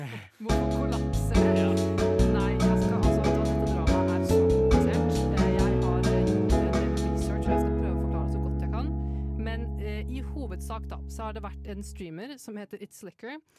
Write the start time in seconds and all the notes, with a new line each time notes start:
0.49 C#2 C#3 B3 E4 G#4, kick, cross-stick, closed hi-hat
0.71 closed hi-hat
0.92 closed hi-hat
1.13 G#1, kick, closed hi-hat
1.34 F#2 F#3 A3 E4 G#4, kick, cross-stick, closed hi-hat
1.56 closed hi-hat
1.77 closed hi-hat
1.98 F#3 A3 D#4, kick, cross-stick, closed hi-hat
2.19 B1 B2, kick, closed hi-hat
2.40 closed hi-hat
2.60 F#3 A3 D#4, cross-stick, closed hi-hat
2.81 G#2, kick, closed hi-hat
3.03 C#2 C#3 B3 E4 G#4, kick, closed hi-hat
3.24 B3 E4 G#4, cross-stick, closed hi-hat
3.45 closed hi-hat
3.66 kick, closed hi-hat
3.87 F#2 F#3 C#4 E4 A#4, kick, cross-stick, closed hi-hat
4.08 closed hi-hat
4.29 F2 C4 D4 A4, closed hi-hat
4.49 C2, kick, closed hi-hat
4.71 E2 E3 B3 C#4 G#4, kick, cross-stick, closed hi-hat
4.93 E3 A#3 D4, closed hi-hat
5.15 C2, closed hi-hat
5.37 F#3 A3 D#4, kick, cross-stick, closed hi-hat
5.59 B1 B2, kick, closed hi-hat
5.81 closed hi-hat
6.03 F#3 A3 D#4, cross-stick, closed hi-hat
6.26 G#2, kick, closed hi-hat
6.50 C#2 C#3 B3 E4 G#4, kick, closed hi-hat
6.73 B3 E4 G#4, cross-stick, closed hi-hat
6.97 closed hi-hat
7.21 kick, closed hi-hat
7.45 C#2 C#3 B3
7.49 E4 G#4